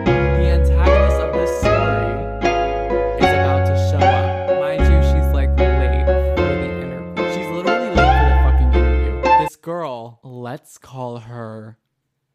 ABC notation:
X:1
M:4/4
L:1/8
Q:"Swing" 1/4=76
K:Gblyd
V:1 name="Resonator guitar played with a steel bar"
z2 [Ae]2 [Af]2 [Af]2 | [dg]2 [da]4 z2 | z3 [=Af] [c=a]3 [ca] |]
V:2 name="Ukulele"
[DFA_c]2 [DFAc] [DFc] [DFAc]2 [DFAc] [DFc] | [DGAd]2 [DGAd] [DGd] [DGAd]2 [DGAd] [DGd] | [EF=Ac]2 [EFAc] [EFc] [EFAc]2 [EFAc] [EFc] |]
V:3 name="Upright bass" clef=bass
D,,4 A,,,4 | G,,4 D,,4 | F,,4 C,,4 |]